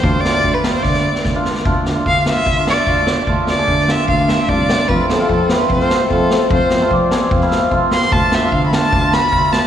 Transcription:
<<
  \new Staff \with { instrumentName = "Accordion" } { \time 4/4 \key d \minor \tempo 4 = 149 r1 | r1 | r1 | r1 |
r4 d''4 f''4~ f''16 r8. | r1 | }
  \new Staff \with { instrumentName = "Violin" } { \time 4/4 \key d \minor c''8 d''8. b'8 c''16 d''4 r4 | r4 \tuplet 3/2 { f''8 f''16 e''8.~ } e''8 d''4. | r8 d''4 e''8 f''8 e''8 d''4 | b'8 a'4 b'8 c''4 a'4 |
c''4 r2 r8 c'''8 | a''8 e''8 \tuplet 3/2 { f''8 b''16 a''8.~ } a''8 b''4 a''8 | }
  \new Staff \with { instrumentName = "Hammered dulcimer" } { \time 4/4 \key d \minor <a d' f'>16 r16 <a d' f'>8 r8 <a d' f'>4 r8. <a d' f'>16 r8 | <a d' f'>8 r16 <a d' f'>16 r8 <a d' f'>8 r16 <a d' f'>16 r8 <a d' f'>8 r8 | <a d' f'>8 r16 <a d' gis'>16 r8 <a d' f'>8 r16 <a d' f'>16 r8 <a d' f'>8 r8 | <a c' f'>8 r16 <a c' f'>16 r8 <a c' f'>8 r16 <a c' f'>16 r8 <a c' f'>8 r8 |
<a c' f'>8 r16 <a c' f'>16 r8 <a c' gis'>8 r16 <a c' e'>16 r8 <a c' f'>8 r8 | <a d' f'>8 r16 <a d' f'>16 r8 <a d' f'>8 r16 <a d' f'>16 r8 <a d' f'>8 r8 | }
  \new Staff \with { instrumentName = "Tuba" } { \clef bass \time 4/4 \key d \minor d,8. d,16 d,8 r8 d4 d,4 | d,8 d,8 d4 d,4 d,4 | d,8 d,8 d4 d,4 c,4 | f,8 f,8 f4 f,4 f,4 |
f,8 f,8 f4 f,4 f,4 | d,8 d,8 d4 d,4 d,4 | }
  \new DrumStaff \with { instrumentName = "Drums" } \drummode { \time 4/4 bd8 sn8 bd8 sn16 sn16 <bd sn>16 sn8 sn16 <bd sn>8 sn16 sn16 | bd8 sn8 bd16 sn16 sn16 sn16 bd8 sn8 bd8 sn8 | bd8 sn8 bd16 sn16 sn8 bd8 sn8 bd8 sn8 | bd8 sn8 bd8 sn8 bd16 sn16 sn8 bd8 sn8 |
bd8 sn16 sn16 bd8 sn16 sn16 bd16 sn16 sn8 bd8 sn16 sn16 | bd8 sn8 bd8 sn8 bd8 sn8 bd8 sn8 | }
>>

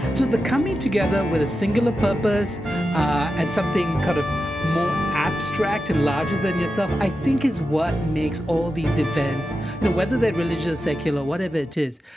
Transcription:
<<
  \new Staff \with { instrumentName = "Bandoneon" } { \time 3/4 \key g \minor \tempo 4 = 184 r2. | r2. | r2 f''4 | \key d \minor d''8 d''2~ d''8 |
d''2.~ | d''2. | cis''2. | r2. |
r2. | d''8 d''4. r4 | r4. d''4 r8 | d''8 r2 r8 | }
  \new Staff \with { instrumentName = "String section" } { \time 3/4 \key g \minor <c' ees' bes'>8 r8 <c' ees' bes'>8 r8 <c' ees' bes'>8 r8 | <c' d' fis'>8 r8 <c' d' fis'>8 r8 <c' d' fis'>8 r8 | <bes g' a'>8 r8 <bes g' a'>8 r8 <bes g' a'>8 r8 | \key d \minor r2. |
r2. | r2. | r2. | <d' f' a'>8 r8 <d' f' a'>8 r8 <d' f' a'>8 r8 |
<d' f' bes'>8 r8 <d' f' bes'>8 r8 <d' f' bes'>8 r8 | <d' f' a'>8 r8 <d' f' a'>8 r8 <cis' g' a'>8 r8 | <d' f' a'>8 r8 <d' f' a'>8 r8 <d' f' a'>8 r8 | <d' f' a'>8 r2 r8 | }
  \new Staff \with { instrumentName = "Grand piano" } { \clef bass \time 3/4 \key g \minor <c, c g bes ees'>8 r8 <g,, g, c g bes ees'>8 r8 <c, c g bes ees'>8 r8 | <d, c d fis a d'>8 r8 <a,, a, c fis a d'>8 r8 <d, c d fis a d'>8 r8 | <g,, g, d a bes g'>8 r8 <d, d a bes g'>8 r8 <g,, g, d a bes g'>8 r8 | \key d \minor <d, d f a f'>8 r8 <a,, a, d f a f'>8 r8 <d, d f a f'>8 r8 |
<g,, g, d g b g'>8 r8 <d, d g b g'>8 r8 <g,, g, d g b g'>8 r32 e,32 f,32 fis,32 | <g,, g, e g bes g'>8 r8 <g,, g, e g bes g'>8 r8 <g,, g, e g bes g'>8 r8 | <a,, a, cis e a e'>8 r8 <e,, e, cis e a e'>8 r8 <a,, a, cis e a e'>8 r8 | <d, d f a f'>8 r8 <a,, a, d f a f'>8 r8 <d, d f a f'>8 r8 |
<bes,, bes, d f bes f'>8 r8 <f,, f, d f bes f'>8 r8 <bes,, bes, d f bes f'>8 r8 | <a,, a, d f a f'>8 r8 <a,, a, d f a f'>8 r8 <a,, a, cis g a e'>8 r8 | <d, d f a f'>8 r8 <a,, a, d f a f'>8 r8 <d, d f a f'>8 r8 | <d, a d' f'>8 r2 r8 | }
  \new Staff \with { instrumentName = "Cello" } { \clef bass \time 3/4 \key g \minor c4 bes,8 c4 r8 | d4 bes,8 a,8 a,8 bes,8~ | bes,2 f4 | \key d \minor d8 d2~ d8 |
d2.~ | d2. | cis2. | r2. |
r2. | d8 d4. r4 | r4. d4 r8 | d8 r2 r8 | }
  \new Staff \with { instrumentName = "Double bass" } { \clef bass \time 3/4 \key g \minor c,8 r8 g,,8 r8 c,8 r8 | d,8 r8 a,,8 r8 d,8 r8 | g,,8 r8 d,8 r8 g,,8 r8 | \key d \minor d,8 r8 a,,8 r8 d,8 r8 |
g,,8 r8 d,8 r8 g,,8 f,,8 | g,,8 r8 g,,8 r8 g,,8 r8 | a,,8 r8 e,,8 r8 a,,8 r8 | d,8 r8 a,,8 r8 d,8 r8 |
bes,,8 r8 f,,8 r8 bes,,8 r8 | a,,8 r8 a,,8 r8 a,,8 r8 | d,8 r8 a,,8 r8 d,8 r8 | d,8 r2 r8 | }
>>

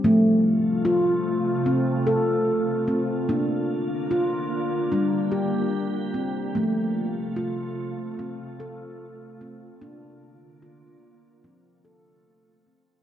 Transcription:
<<
  \new Staff \with { instrumentName = "Handpan" } { \time 4/4 \key f \major \tempo 4 = 74 a4 f'4 c'8 a'4 c'8 | d'4 f'4 d'8 g'4 c'8 | a4 f'4 c'8 a'4 c'8 | d'4 f'4 c'8 a'4 c'8 | }
  \new Staff \with { instrumentName = "Handpan" } { \clef bass \time 4/4 \key f \major f1 | bes2 g2 | f1 | bes2 f2 | }
  \new Staff \with { instrumentName = "Ambient pad" } { \time 4/4 \key f \major << { f'1 | f'2 g'2 | f'1~ | f'2 f'2 | } \\ { <c a>1 | <d bes>1 | <c a>1 | <d bes>2 <c a>2 | } >> }
>>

